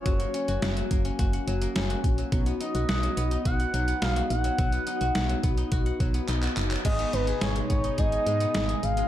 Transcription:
<<
  \new Staff \with { instrumentName = "Analog synth lead" } { \time 4/4 \key b \lydian \tempo 4 = 106 cis''2~ cis''8 r4. | r8 dis''4. fis''4 eis''8 fis''8~ | fis''2~ fis''8 r4. | dis''8 b'8 cis''8 cis''8 dis''4. eis''8 | }
  \new Staff \with { instrumentName = "Analog polysynth" } { \time 4/4 \key b \lydian <ais cis' fis'>1 | <b dis' fis'>1~ | <b dis' fis'>1 | <b dis' gis'>1 | }
  \new Staff \with { instrumentName = "Guzheng" } { \time 4/4 \key b \lydian fis16 ais16 cis'16 fis'16 fis''16 fis16 ais16 cis'16 fis'16 fis''16 fis16 ais16 cis'16 fis'16 r16 fis16 | fis16 b16 dis'16 fis'16 fis''16 fis16 b16 dis'16 fis'16 fis''16 fis16 b16 dis'16 fis'16 r16 fis16 | fis16 b16 dis'16 fis'16 fis''16 fis16 b16 dis'16 fis'16 fis''16 fis16 b16 dis'16 fis'16 r16 fis16 | gis16 b16 dis'16 gis'16 gis''16 gis16 b16 dis'16 gis'16 gis''16 gis16 b16 dis'16 gis'16 r16 gis16 | }
  \new Staff \with { instrumentName = "Analog synth pad" } { \clef bass \time 4/4 \key b \lydian r1 | r1 | r1 | <b, gis dis'>1 | }
  \new Staff \with { instrumentName = "FM bass" } { \clef bass \time 4/4 \key b \lydian fis,,8 r16 fis,,16 fis,,8 fis,,8 fis,,8 fis,,8 fis,,8 ais,,8 | b,,8 r16 b,,16 b,,8 b,,8 b,,8 b,,8 b,,8 ais,,8 | b,,8 r16 b,,16 b,,8 b,,8 b,,8 b,,8 b,,8 fis,,8 | gis,,8 gis,,8 gis,,8 gis,,8 gis,,8 gis,8 gis,,8 gis,,8 | }
  \new DrumStaff \with { instrumentName = "Drums" } \drummode { \time 4/4 <hh bd>16 hh16 hh16 hh16 <hh sn>16 hh16 <hh bd>16 hh16 <hh bd>16 hh16 hh16 hh16 <hh sn>16 hh16 <hh bd>16 hh16 | <hh bd>16 hh16 hh16 hh16 <hh sn>16 hh16 hh16 hh16 <hh bd>16 hh16 hh16 hh16 <hh sn>16 hh16 hh16 hh16 | <hh bd>16 hh16 hh16 hh16 <hh sn>16 hh16 <hh bd>16 hh16 <hh bd>16 hh16 <hh bd>16 hh16 <hc hh>16 <hc hh>16 <hc hh>16 <hc hh>16 | <cymc hh bd>16 hh16 hh16 hh16 <hh sn>16 hh16 <hh bd>16 hh16 <hh bd>16 hh16 hh16 hh16 <hh sn>16 hh16 hh16 hh16 | }
>>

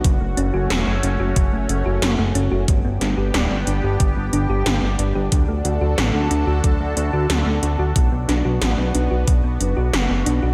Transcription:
<<
  \new Staff \with { instrumentName = "Analog synth pad" } { \time 4/4 \key fis \phrygian \tempo 4 = 91 <a cis' fis'>1 | <b d' g'>1 | <d fis' a'>1 | <b fis'>1 | }
  \new Staff \with { instrumentName = "Synth arpeggio sound" } { \time 4/4 \key fis \phrygian fis16 a16 cis'16 fis'16 fis16 a16 cis'16 fis'16 fis16 a16 cis'16 fis'16 fis16 a16 cis'16 fis'16 | g16 b16 d'16 g'16 g16 b16 d'16 g'16 g16 b16 d'16 g'16 g16 b16 d'16 g'16 | fis16 a16 d'16 fis'16 fis16 a16 d'16 fis'16 fis16 a16 d'16 fis'16 fis16 a16 d'16 fis'16 | fis16 b16 d'16 fis'16 fis16 b16 d'16 fis'16 fis16 b16 d'16 fis'16 fis16 b16 d'16 fis'16 | }
  \new Staff \with { instrumentName = "Analog synth bass" } { \clef bass \time 4/4 \key fis \phrygian fis,,16 fis,,16 fis,,16 fis,,16 e,,16 fis,,16 fis,,16 fis,,16 fis,,16 fis,,16 fis,,16 fis,,16 fis,,16 fis,,16 fis,,16 fis,,16 | g,,16 g,,16 g,,16 g,,16 d,,16 g,,16 g,,16 g,,16 g,,16 g,,16 g,,16 g,,16 g,,16 g,,16 g,,16 g,,16 | d,16 d,16 d,16 d,16 a,,16 d,16 d,16 d,16 d,16 d,16 d,16 d,16 d,16 d,16 d,16 d,16 | b,,16 b,,16 b,,16 b,,16 a,,16 b,,16 b,,16 b,,16 b,,16 b,,16 fis,,16 b,,16 fis,,16 fis,,16 b,,16 b,,16 | }
  \new DrumStaff \with { instrumentName = "Drums" } \drummode { \time 4/4 <hh bd>8 hh8 <hh sn>8 hh8 <hh bd>8 hh8 <hh sn>8 hh8 | <hh bd>8 <hh sn>8 <hh sn>8 hh8 <hh bd>8 hh8 <hh sn>8 hh8 | <hh bd>8 hh8 <hh sn>8 hh8 <hh bd>8 hh8 <hh sn>8 hh8 | <hh bd>8 <hh sn>8 <hh sn>8 hh8 <hh bd>8 hh8 <hh sn>8 hh8 | }
>>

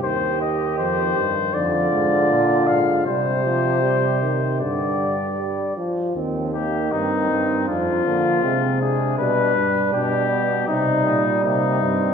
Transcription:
<<
  \new Staff \with { instrumentName = "Trumpet" } { \time 4/4 \key c \minor \tempo 4 = 79 c''8 ees''8 c''4 d''4. f''8 | c''2 d''4. r8 | r8 g'8 ees'4 f'4. aes'8 | b'4 g'4 ees'4 ees'4 | }
  \new Staff \with { instrumentName = "Flugelhorn" } { \time 4/4 \key c \minor g'2 f'2 | g'2 g'4. r8 | c'8 bes8 c'4 d'8 bes8 c'8 d'8~ | d'4 d'8 b8 ees'4 bes8 c'8 | }
  \new Staff \with { instrumentName = "Trombone" } { \clef bass \time 4/4 \key c \minor ees2 d2 | g8 f8 g8 ees8 d4 g8 f8 | ees2 f4 aes4 | g8 g4. g2 | }
  \new Staff \with { instrumentName = "Bass trombone" } { \clef bass \time 4/4 \key c \minor ees,4 f,8 g,8 f,8 aes,8 bes,8 aes,8 | c2 g,4. r8 | ees,4 g,8 g,8 f,8 d8 c4 | b,8 g,8 b,4 c8 bes,8 c8 g,8 | }
>>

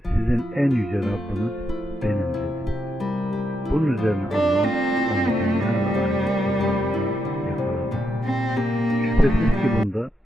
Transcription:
<<
  \new Staff \with { instrumentName = "Nylon-string guitar" } { \time 3/4 \key f \major \tempo 4 = 92 << { r8 e'8 f'8 c''8 f'8 e'8 | r8 e'8 g'8 bes'8 g'8 e'8 | f'8 a'8 f'8 e'4 f'8 | g'8 bes'8 g'8 e'4. |
g'4 g'8 d'4 g'8 | } \\ { f4. a4. | c4. g4. | f4 a4 c4 | c4 g4 d8 c8 |
bes,2 f4 | } >> }
  \new Staff \with { instrumentName = "Cello" } { \time 3/4 \key f \major r2. | r2. | r8 d'8 c'4 a8 g8~ | g2~ g8 r8 |
r8 c'8 bes4 a8 g8 | }
>>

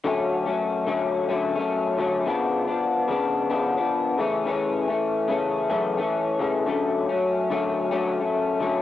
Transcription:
\new Staff \with { instrumentName = "Clean electric guitar" } { \time 4/4 \key d \major \tempo 4 = 109 <d fis a cis'>8. <fis a cis'>8. <d fis a cis'>8. <d fis a cis'>8 <fis a cis'>8. <d fis a cis'>8 | <cis eis b d'>8. <eis b d'>8. <cis eis b d'>8. <cis eis b d'>8 <eis b d'>8. <cis e a cis'>8 | <cis e a cis'>8. <e a cis'>8. <cis e a cis'>8. <fis, cis e a cis'>8 <e a cis'>8. <cis e a cis'>8 | <d fis a cis'>8. <fis a cis'>8. <d fis a cis'>8. <d fis a cis'>8 <fis a cis'>8. <d fis a cis'>8 | }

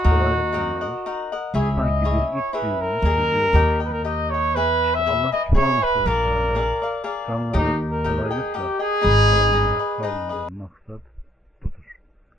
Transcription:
<<
  \new Staff \with { instrumentName = "Cavaquinho" } { \time 3/4 \key dis \phrygian \tempo 4 = 120 <dis' ais' dis'' fis''>4 <dis' ais' dis'' fis''>8 <ais' dis'' fis''>8 <dis' ais' dis'' fis''>8 <ais' dis'' fis''>8 | <e' gis' cis'' e''>4 <e' gis' cis'' e''>4 <e' gis' cis'' e''>4 | <gis' ais' dis'' gis''>4 <g' ais' dis'' g''>8 <ais' dis'' g''>8 <g' ais' dis'' g''>8 <ais' dis'' g''>8 | <gis' b' e'' gis''>4 <gis' b' e'' gis''>8 <b' e'' gis''>8 <gis' b' e'' gis''>8 <b' e'' gis''>8 |
<gis' ais' d'' eis''>4 <gis' ais' d'' eis''>8 <ais' d'' eis''>8 <gis' ais' d'' eis''>4 | <g' ais' dis'' g''>4 <g' ais' dis'' g''>8 <ais' dis'' g''>8 <g' ais' dis'' g''>8 <ais' dis'' g''>8 | <dis' gis' b' dis''>4 <dis' gis' b' dis''>8 <gis' b' dis''>8 <dis' gis' b' dis''>8 <gis' b' dis''>8 | }
  \new Staff \with { instrumentName = "Trumpet" } { \time 3/4 \key dis \phrygian fis'2~ fis'8 r8 | gis'8 dis''4 cis''8 b'8 ais'8~ | ais'4. ais'32 b'32 ais'16 dis''8 cis''8 | b'8. e''8. dis''8 cis''8 b'8 |
ais'2 r4 | \tuplet 3/2 { dis'8. r16 ais'8~ ais'8 gis'4 } g'8 gis'8~ | gis'2~ gis'8 r8 | }
  \new Staff \with { instrumentName = "Upright bass" } { \clef bass \time 3/4 \key dis \phrygian dis,2 r4 | cis,2 r4 | dis,4 dis,2 | e,2 r4 |
ais,,2 r4 | dis,2 r4 | gis,,2 r4 | }
>>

